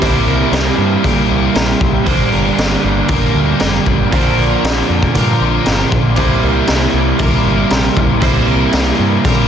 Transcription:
Already playing: G4
0.01 C2 C3 G3 A#3 E4 C5, kick, open hi-hat
0.25 C2 A#4
0.52 C2, snare, open hi-hat
0.78 G2
1.03 A#2 C3 G3 A#3 E4 A#4, kick, open hi-hat
1.30 C2
1.55 A#1 G4, snare, open hi-hat
1.81 C2, kick
2.06 G1 G2 D3 G3 A#3 D4 C5, kick, open hi-hat
2.32 G1 A#4
2.58 G1, snare, open hi-hat
2.84 G1
3.08 G1 G2 D3 G3 A#3 D4 A#4, kick, open hi-hat
3.35 D2
3.60 F1 G4, snare, open hi-hat
3.86 G1, kick
4.12 A#1 A#2 D3 F3 A#3 D4 C5, kick, open hi-hat
4.38 A#1 A#4
4.64 A#1, snare, open hi-hat
4.90 F2
5.03 kick
5.15 G2 A#2 D3 F3 A#3 D4 A#4, kick, open hi-hat
5.41 A#1
5.66 G1 G4, snare, open hi-hat
5.92 A#1, kick
6.15 C2 C3 G3 A#3 C5, kick, open hi-hat
6.20 E4
6.43 C2 A#4
6.67 C2, snare, open hi-hat
6.94 C2
7.19 C2 C3 G3 A#3 E4 A#4, kick, open hi-hat
7.45 G1
7.70 A#1 G4, snare, open hi-hat
7.97 C2, kick
8.20 C2 C3 G3 A#3 E4 C5, kick, open hi-hat
8.47 C2 A#4
8.73 C2, snare, open hi-hat
8.99 G2
9.24 A#2 C3 G3 A#3 E4 A#4, kick, open hi-hat

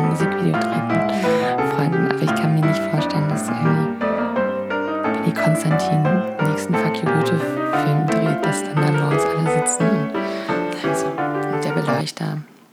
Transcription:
0.03 F2
0.20 G2 G4
0.54 A2 F4
0.72 A#2
0.89 G#2 E4
1.23 A2 B4
1.41 B2
1.58 C#3 A4
1.92 G4
2.27 A2 F4
2.62 G2 E4
2.97 F2 D4
3.14 G2
3.31 A2
3.48 A#2
3.65 G2 A#3 G4
4.01 F2 A3 D5
4.18 A#3
4.36 G2 C4 C5
4.70 D4 A#4
4.87 D#4
5.04 A2 C#4 A4
5.37 D4 E5
5.55 E4
5.71 F#2 F#4 D5
6.04 A2 C5
6.39 G2 D4 A#4
6.73 A2 C4 A4
7.06 A#2 A#3 G4
7.22 C4
7.40 C3 D4
7.57 D#4
7.73 D3 D4 F4
8.08 A3 C4 E4
8.26 F4
8.42 G3 D4 G4
8.77 F3 A4
8.94 A#4
9.11 E3 G#4
9.46 B3 A4
9.62 B4
9.80 A3 C#4 C#5
10.14 G3 E4
10.49 F3 D4 A4
10.84 E3 C#4 G4
11.18 D3 D4 F4
11.35 G4
11.53 A4
11.70 A#4
11.88 A#2 A#3 D5

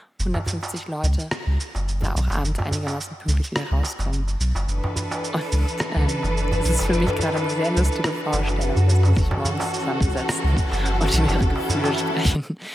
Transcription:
0.19 F#1, cabasa
0.34 darbuka tek, darbuka dum
0.46 darbuka dum, cabasa
0.63 darbuka tek, cabasa
0.76 cabasa
1.03 C#2, cabasa
1.19 cabasa
1.31 cross-stick, cabasa
1.46 C#2
1.60 cabasa
1.75 F#1, darbuka ka, cabasa
1.88 cabasa
2.02 darbuka dum, cabasa
2.15 B1, cabasa
2.30 F#1, darbuka tek, cabasa
2.43 F#1, cabasa
2.59 darbuka tek, darbuka dum
2.71 darbuka dum, cabasa
2.87 darbuka tek, cabasa
3.00 cabasa
3.27 C#2, cabasa
3.44 cabasa
3.56 cross-stick, cabasa
3.71 C#2
3.83 darbuka ka, cabasa
3.99 F#1, darbuka ka, cabasa
4.13 cabasa
4.27 darbuka ka, cabasa
4.40 B1, cabasa
4.55 F#1, darbuka ka, darbuka tek, cabasa
4.67 F#1 E3 D4 A4 B4, cabasa
4.84 darbuka tek, darbuka dum
4.96 darbuka dum, cabasa
5.11 darbuka tek, cabasa
5.24 cabasa
5.52 C#2, cabasa
5.68 cabasa
5.80 cross-stick, cabasa
5.95 C#2
6.09 cabasa
6.23 F#1, darbuka ka, cabasa
6.37 cabasa
6.51 darbuka dum, cabasa
6.64 B1, cabasa
6.79 F#1, darbuka tek, cabasa
6.93 F#1, cabasa
7.07 darbuka tek, darbuka dum
7.19 darbuka dum, cabasa
7.35 darbuka tek, cabasa
7.49 cabasa
7.64 cabasa
7.76 C#2, cabasa
7.92 cabasa
8.04 cross-stick, swell, cabasa
8.33 F#1, darbuka ka, cabasa
8.47 darbuka ka, cabasa
8.61 cabasa
8.76 F#2, darbuka ka, cabasa
8.89 cabasa
9.03 darbuka ka, darbuka tek, cabasa
9.15 F#1 E3 C#4 F#4 A4 F#5, kick, cabasa
9.31 darbuka tek, darbuka dum
9.44 darbuka dum, cabasa
9.60 darbuka tek, cabasa
9.74 cabasa
10.01 C#2, kick, cabasa
10.17 cabasa
10.29 cross-stick, cabasa
10.44 C#2
10.57 kick, cabasa
10.71 F#1, darbuka ka, cabasa
10.86 cabasa
11.01 cabasa
11.13 B1, cabasa
11.27 F#1, darbuka tek, cabasa
11.41 F#1 E4, kick, cabasa
11.56 darbuka tek
11.69 darbuka dum, cabasa
11.84 darbuka tek, cabasa
11.98 cabasa
12.25 C#2, kick, cabasa

